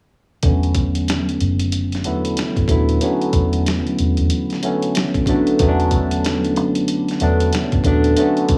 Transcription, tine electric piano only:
0.43 1.58 D3 medium
0.43 1.59 F#3 medium
0.43 1.59 A3 medium
0.43 1.60 B3 medium
0.43 1.60 C#4 medium
2.04 2.62 D3 medium
2.04 2.63 F#3 medium
2.04 2.63 A3 medium
2.04 2.63 B3 medium
2.04 2.64 E4 medium
2.69 2.98 D3 medium
2.69 2.98 F#3 medium
2.69 2.98 A3 medium
2.69 2.99 B3 medium
2.69 2.99 E4 medium
3.01 4.17 D3 medium
3.01 4.17 F#3 medium
3.01 4.17 A3 medium
3.01 4.18 B3 medium
3.01 4.18 C#4 medium
4.63 5.21 D3 medium
4.63 5.21 F#3 medium
4.63 5.21 A3 medium
4.63 5.22 B3 medium
4.63 5.22 C#4 medium
5.27 5.56 D3 medium
5.27 5.56 F#3 medium
5.27 5.57 A3 medium
5.27 5.57 B3 medium
5.27 5.57 D4 medium
5.60 6.75 D3 medium
5.60 6.75 F#3 medium
5.60 6.76 A3 medium
5.60 6.76 B3 medium
5.60 5.69 C#4 medium
5.69 6.79 D4 medium
7.21 7.79 D3 medium
7.21 7.79 F#3 medium
7.21 7.79 A3 medium
7.21 7.80 B3 medium
7.21 7.80 D4 medium
7.85 8.14 D3 medium
7.85 8.14 F#3 medium
7.85 8.15 A3 medium
7.85 8.15 B3 medium
7.85 8.15 D4 medium
8.17 8.57 D3 medium
8.17 8.57 F#3 medium
8.17 8.57 A3 medium
8.17 8.57 B3 medium
8.17 8.57 C#4 medium

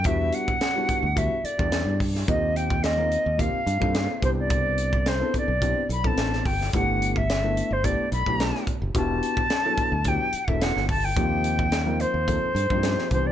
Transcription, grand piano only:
0.06 0.51 G3 medium
0.06 0.51 B3 medium
0.06 0.51 D4 medium
0.06 0.51 E4 medium
0.06 0.51 F#4 medium
0.75 1.02 G3 medium
0.75 1.02 B3 medium
0.75 1.02 D4 medium
0.75 1.02 E4 medium
0.75 1.02 F#4 medium
1.15 1.34 G3 medium
1.15 1.34 B3 medium
1.15 1.34 D4 medium
1.15 1.34 E4 medium
1.15 1.35 F#4 medium
1.44 1.51 E4 soft
1.44 1.52 A4 soft
1.58 1.94 G3 medium
1.58 1.94 B3 medium
1.58 1.94 D4 medium
1.58 1.94 E4 medium
1.58 1.94 G4 medium
2.14 2.21 E4 soft
2.14 2.21 G4 soft
2.27 2.73 A#3 medium
2.27 2.73 C4 medium
2.27 2.73 D#4 medium
2.27 2.73 F4 medium
2.27 2.73 G4 medium
2.97 3.24 A#3 medium
2.97 3.25 C4 medium
2.97 3.25 D#4 medium
2.97 3.25 F4 medium
2.97 3.25 A#4 medium
3.38 3.57 A#3 medium
3.38 3.57 C4 medium
3.38 3.57 D#4 medium
3.38 3.57 F4 medium
3.38 3.57 G4 medium
3.67 3.74 F4 soft
3.67 3.74 G4 soft
3.80 4.16 A#3 medium
3.80 4.16 C4 medium
3.80 4.16 D#4 medium
3.80 4.16 F4 medium
3.80 4.16 A4 medium
4.21 5.00 B3 medium
4.21 5.00 C4 medium
4.21 5.00 D4 medium
4.21 5.00 E4 medium
4.21 5.00 G4 medium
5.20 5.47 B3 medium
5.20 5.47 C4 medium
5.20 5.47 D4 medium
5.20 5.47 E4 medium
5.20 5.47 A4 medium
5.62 5.80 B3 medium
5.62 5.80 C4 medium
5.62 5.80 D4 medium
5.62 5.80 E4 medium
5.62 5.80 G4 medium
5.89 5.96 E4 soft
5.89 5.97 A4 soft
6.04 6.39 B3 medium
6.04 6.39 C4 medium
6.04 6.39 D4 medium
6.04 6.39 E4 medium
6.04 6.39 A4 medium
6.60 6.66 E4 soft
6.60 6.67 A4 soft
6.74 7.18 A3 medium
6.74 7.18 B3 medium
6.74 7.18 D4 medium
6.74 7.18 E4 medium
6.74 7.19 G4 medium
7.43 7.70 A3 medium
7.43 7.70 B3 medium
7.43 7.70 D4 medium
7.43 7.70 E4 medium
7.43 7.70 A4 medium
7.84 8.02 A3 medium
7.84 8.02 B3 medium
7.84 8.02 D4 medium
7.84 8.02 E4 medium
7.84 8.02 G4 medium
8.12 8.19 E4 soft
8.12 8.19 A4 soft
8.26 8.61 A3 medium
8.26 8.61 B3 medium
8.26 8.61 D4 medium
8.26 8.61 E4 medium
8.26 8.62 G4 medium
8.82 8.88 E4 soft
8.82 8.88 G4 soft
8.94 9.40 B3 medium
8.94 9.39 D4 medium
8.94 9.40 E4 medium
8.94 9.39 F#4 medium
8.94 9.40 G4 medium
9.65 9.91 F#3 medium
9.65 9.91 B3 medium
9.65 9.92 D4 medium
9.65 9.91 E4 medium
9.65 9.92 A4 medium
10.06 10.24 F#3 medium
10.06 10.24 B3 medium
10.06 10.24 D4 medium
10.06 10.25 E4 medium
10.06 10.25 G4 medium
10.34 10.41 E4 soft
10.34 10.41 G4 soft
10.48 10.83 F#3 medium
10.48 10.83 B3 medium
10.48 10.83 D4 medium
10.48 10.83 E4 medium
10.48 10.83 A4 medium
11.04 11.10 E4 soft
11.04 11.10 G4 soft
11.16 11.61 F3 medium
11.16 11.61 A#3 medium
11.16 11.61 C4 medium
11.16 11.62 D#4 medium
11.16 11.61 G4 medium
11.86 12.13 F3 medium
11.86 12.13 A#3 medium
11.86 12.13 C4 medium
11.86 12.13 D#4 medium
11.86 12.13 A#4 medium
12.28 12.46 F3 medium
12.28 12.46 A#3 medium
12.28 12.46 C4 medium
12.28 12.46 D#4 medium
12.28 12.46 A4 medium
12.56 12.63 D#4 soft
12.56 12.63 A4 soft
12.71 13.05 F3 medium
12.71 13.06 A#3 medium
12.71 13.05 C4 medium
12.71 13.06 D#4 medium
12.71 13.06 G4 medium
13.12 13.31 E3 medium
13.12 13.31 B3 medium
13.12 13.31 C4 medium
13.12 13.31 D4 medium
13.12 13.31 G4 medium

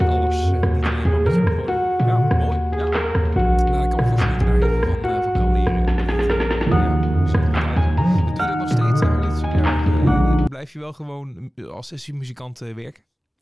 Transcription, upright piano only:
0.00 1.01 F#4 loud
1.06 1.21 G#4 medium
1.26 1.66 A#4 medium
1.68 2.69 F#4 loud
2.72 2.89 G#4 medium
2.95 3.34 A#4 medium
3.36 4.37 F#4 loud
4.41 4.57 G#4 medium
4.62 5.01 A#4 medium
5.04 6.05 F#4 loud
6.08 6.24 G#4 medium
6.30 6.69 A#4 medium
6.72 7.73 F#5 loud
7.77 7.93 G#5 medium
7.98 8.37 A#5 medium
8.40 9.40 F#5 loud
9.44 9.60 G#5 medium
9.66 10.05 A#5 medium
10.07 10.47 F#5 loud

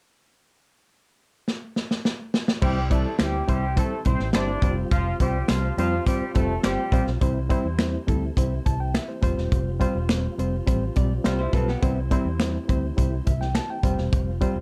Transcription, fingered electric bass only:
2.62 3.04 C2 loud
3.20 3.40 D2 medium
3.49 3.80 C2 medium
4.06 4.16 B1 loud
4.20 4.30 A1 medium
4.62 4.83 F1 medium
4.91 5.12 F1 medium
5.20 5.41 C2 loud
5.49 5.70 C2 medium
5.77 5.98 F2 medium
6.21 muted fingered electric bass stroke soft
6.36 6.56 F1 medium
6.65 6.75 G1 medium
6.92 7.03 A#1 loud
7.07 7.18 B1 medium
7.21 7.53 C2 medium
7.65 7.96 E2 medium
8.08 8.29 D2 medium
8.37 8.58 C2 medium
8.66 8.97 C2 medium
9.23 9.33 F1 loud
9.37 9.48 E1 medium
9.52 9.83 F1 medium
9.95 10.26 E1 medium
10.38 10.59 F1 medium
10.67 10.88 A1 medium
10.97 11.17 B1 medium
11.25 11.46 C2 medium
11.53 11.74 B1 loud
11.82 12.14 C2 loud
12.25 12.57 E2 medium
12.69 12.90 D2 medium
12.98 13.19 C2 medium
13.27 13.58 C2 medium
13.83 13.94 F1 medium
13.99 14.09 E1 medium
14.13 14.44 F1 medium
14.55 14.61 E1 medium

